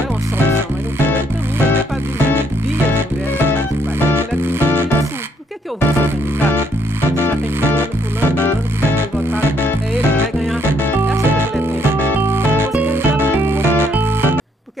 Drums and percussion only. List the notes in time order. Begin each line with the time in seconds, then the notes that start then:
0.10 high conga, long guiro
0.39 high conga, short guiro
0.55 short guiro
0.69 high conga, long guiro
0.99 high conga, short guiro
1.15 short guiro
1.30 high conga, long guiro
1.60 high conga, short guiro
1.75 short guiro
1.89 high conga, long guiro
2.20 high conga, short guiro
2.35 short guiro
2.50 high conga, long guiro
2.80 high conga, short guiro
2.96 short guiro
3.10 high conga, long guiro
3.41 high conga, short guiro
3.56 short guiro
3.71 high conga, long guiro
4.01 high conga, short guiro
4.16 short guiro
4.31 high conga, long guiro
4.61 high conga, short guiro
4.76 short guiro
4.92 high conga, long guiro
5.81 high conga, long guiro
5.96 high conga, long guiro
6.12 high conga, long guiro
6.41 high conga, short guiro
6.57 short guiro
6.72 high conga, long guiro
7.02 high conga, short guiro
7.16 short guiro
7.32 high conga, long guiro
7.62 high conga, short guiro
7.77 short guiro
7.92 high conga, long guiro
8.22 high conga, short guiro
8.37 short guiro
8.52 high conga, long guiro
8.82 high conga, short guiro
8.97 short guiro
9.12 high conga, long guiro
9.43 high conga, short guiro
9.58 short guiro
9.73 high conga, long guiro
10.04 high conga, short guiro
10.19 short guiro
10.34 high conga, long guiro
10.64 high conga, short guiro
10.79 short guiro
10.93 high conga, long guiro
11.24 high conga, short guiro
11.39 short guiro
11.54 high conga, long guiro
11.84 high conga, short guiro
12.00 short guiro
12.14 high conga, long guiro
12.44 high conga, short guiro
12.59 short guiro
12.74 high conga, long guiro
13.03 high conga, short guiro
13.19 short guiro
13.34 high conga, long guiro
13.63 high conga, short guiro
13.79 short guiro
13.93 high conga, long guiro
14.23 high conga, short guiro